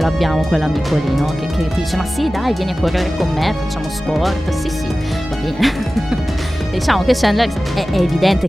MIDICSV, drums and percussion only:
0, 0, Header, 1, 2, 480
1, 0, Start_track
1, 0, Key_signature, 4, "minor"
1, 0, Tempo, 425532
1, 11, Time_signature, 4, 2, 24, 8
1, 9515, End_track
2, 0, Start_track
2, 0, Title_t, "Drums"
2, 11, Note_on_c, 9, 36, 112
2, 11, Note_on_c, 9, 42, 80
2, 124, Note_off_c, 9, 36, 0
2, 124, Note_off_c, 9, 42, 0
2, 493, Note_on_c, 9, 42, 78
2, 606, Note_off_c, 9, 42, 0
2, 852, Note_on_c, 9, 36, 103
2, 965, Note_off_c, 9, 36, 0
2, 967, Note_on_c, 9, 39, 94
2, 971, Note_on_c, 9, 38, 119
2, 973, Note_on_c, 9, 42, 79
2, 1080, Note_off_c, 9, 39, 0
2, 1084, Note_off_c, 9, 38, 0
2, 1086, Note_off_c, 9, 42, 0
2, 1211, Note_on_c, 9, 36, 94
2, 1324, Note_off_c, 9, 36, 0
2, 1329, Note_on_c, 9, 42, 98
2, 1442, Note_off_c, 9, 42, 0
2, 1449, Note_on_c, 9, 42, 81
2, 1561, Note_off_c, 9, 42, 0
2, 1691, Note_on_c, 9, 36, 106
2, 1692, Note_on_c, 9, 42, 86
2, 1804, Note_off_c, 9, 36, 0
2, 1805, Note_off_c, 9, 42, 0
2, 1811, Note_on_c, 9, 42, 76
2, 1924, Note_off_c, 9, 42, 0
2, 1931, Note_on_c, 9, 36, 112
2, 1932, Note_on_c, 9, 42, 79
2, 2044, Note_off_c, 9, 36, 0
2, 2044, Note_off_c, 9, 42, 0
2, 2174, Note_on_c, 9, 42, 88
2, 2287, Note_off_c, 9, 42, 0
2, 2648, Note_on_c, 9, 42, 72
2, 2761, Note_off_c, 9, 42, 0
2, 2893, Note_on_c, 9, 42, 80
2, 3006, Note_off_c, 9, 42, 0
2, 3131, Note_on_c, 9, 36, 96
2, 3243, Note_off_c, 9, 36, 0
2, 3249, Note_on_c, 9, 42, 93
2, 3251, Note_on_c, 9, 36, 101
2, 3251, Note_on_c, 9, 38, 71
2, 3362, Note_off_c, 9, 42, 0
2, 3364, Note_off_c, 9, 36, 0
2, 3364, Note_off_c, 9, 38, 0
2, 3367, Note_on_c, 9, 39, 95
2, 3371, Note_on_c, 9, 38, 116
2, 3479, Note_off_c, 9, 39, 0
2, 3484, Note_off_c, 9, 38, 0
2, 3611, Note_on_c, 9, 36, 107
2, 3611, Note_on_c, 9, 37, 101
2, 3611, Note_on_c, 9, 46, 62
2, 3724, Note_off_c, 9, 36, 0
2, 3724, Note_off_c, 9, 37, 0
2, 3724, Note_off_c, 9, 46, 0
2, 3851, Note_on_c, 9, 36, 108
2, 3851, Note_on_c, 9, 42, 77
2, 3964, Note_off_c, 9, 36, 0
2, 3964, Note_off_c, 9, 42, 0
2, 4332, Note_on_c, 9, 42, 75
2, 4445, Note_off_c, 9, 42, 0
2, 4692, Note_on_c, 9, 36, 105
2, 4804, Note_off_c, 9, 36, 0
2, 4806, Note_on_c, 9, 39, 92
2, 4811, Note_on_c, 9, 38, 119
2, 4812, Note_on_c, 9, 42, 76
2, 4919, Note_off_c, 9, 39, 0
2, 4923, Note_off_c, 9, 38, 0
2, 4925, Note_off_c, 9, 42, 0
2, 5051, Note_on_c, 9, 36, 95
2, 5163, Note_off_c, 9, 36, 0
2, 5168, Note_on_c, 9, 42, 96
2, 5281, Note_off_c, 9, 42, 0
2, 5288, Note_on_c, 9, 42, 81
2, 5401, Note_off_c, 9, 42, 0
2, 5531, Note_on_c, 9, 36, 104
2, 5531, Note_on_c, 9, 42, 85
2, 5644, Note_off_c, 9, 36, 0
2, 5644, Note_off_c, 9, 42, 0
2, 5650, Note_on_c, 9, 42, 72
2, 5762, Note_off_c, 9, 42, 0
2, 5770, Note_on_c, 9, 42, 79
2, 5771, Note_on_c, 9, 36, 110
2, 5883, Note_off_c, 9, 42, 0
2, 5884, Note_off_c, 9, 36, 0
2, 6013, Note_on_c, 9, 42, 88
2, 6125, Note_off_c, 9, 42, 0
2, 6491, Note_on_c, 9, 42, 62
2, 6572, Note_off_c, 9, 42, 0
2, 6572, Note_on_c, 9, 42, 60
2, 6612, Note_on_c, 9, 36, 108
2, 6651, Note_off_c, 9, 42, 0
2, 6651, Note_on_c, 9, 42, 61
2, 6724, Note_off_c, 9, 36, 0
2, 6733, Note_off_c, 9, 42, 0
2, 6733, Note_on_c, 9, 42, 87
2, 6846, Note_off_c, 9, 42, 0
2, 6971, Note_on_c, 9, 36, 95
2, 7084, Note_off_c, 9, 36, 0
2, 7089, Note_on_c, 9, 42, 92
2, 7091, Note_on_c, 9, 36, 97
2, 7091, Note_on_c, 9, 38, 73
2, 7202, Note_off_c, 9, 42, 0
2, 7204, Note_off_c, 9, 36, 0
2, 7204, Note_off_c, 9, 38, 0
2, 7207, Note_on_c, 9, 39, 94
2, 7211, Note_on_c, 9, 38, 121
2, 7319, Note_off_c, 9, 39, 0
2, 7324, Note_off_c, 9, 38, 0
2, 7451, Note_on_c, 9, 36, 102
2, 7452, Note_on_c, 9, 37, 99
2, 7452, Note_on_c, 9, 42, 83
2, 7564, Note_off_c, 9, 36, 0
2, 7565, Note_off_c, 9, 37, 0
2, 7565, Note_off_c, 9, 42, 0
2, 7691, Note_on_c, 9, 36, 108
2, 7691, Note_on_c, 9, 42, 79
2, 7804, Note_off_c, 9, 36, 0
2, 7804, Note_off_c, 9, 42, 0
2, 8173, Note_on_c, 9, 42, 77
2, 8286, Note_off_c, 9, 42, 0
2, 8532, Note_on_c, 9, 36, 104
2, 8645, Note_off_c, 9, 36, 0
2, 8647, Note_on_c, 9, 39, 94
2, 8651, Note_on_c, 9, 38, 115
2, 8653, Note_on_c, 9, 42, 77
2, 8759, Note_off_c, 9, 39, 0
2, 8764, Note_off_c, 9, 38, 0
2, 8766, Note_off_c, 9, 42, 0
2, 8891, Note_on_c, 9, 36, 94
2, 9004, Note_off_c, 9, 36, 0
2, 9010, Note_on_c, 9, 42, 93
2, 9122, Note_off_c, 9, 42, 0
2, 9129, Note_on_c, 9, 42, 79
2, 9242, Note_off_c, 9, 42, 0
2, 9371, Note_on_c, 9, 36, 108
2, 9372, Note_on_c, 9, 42, 80
2, 9484, Note_off_c, 9, 36, 0
2, 9485, Note_off_c, 9, 42, 0
2, 9515, End_track
0, 0, End_of_file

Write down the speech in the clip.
l'abbiamo quell'amico lì, no? Che, che ti dice, ma sì, dai, vieni a correre con me, facciamo sport. Sì, sì, va bene. Diciamo che Chandler è, è evidente